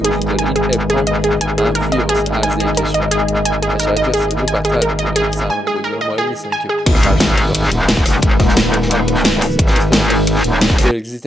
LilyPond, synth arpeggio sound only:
\new Staff \with { instrumentName = "Synth arpeggio sound" } { \time 4/4 \key gis \minor \tempo 4 = 176 gis'8 r8 gis''8 gis'8 r8 gis'8 dis''8 gis'8 | gis''8 gis'8 ais'8 dis''8 gis'8 r8 gis''8 gis'8 | ais'8 dis''8 gis'8 r8 gis''8 gis'8 ais'8 dis''8 | gis'8 r8 gis''8 gis'8 ais'8 dis''8 gis'8 r8 |
gis''8 gis'8 ais'8 dis''8 gis'8 r8 gis''8 gis'8 | r1 | r1 | r1 | }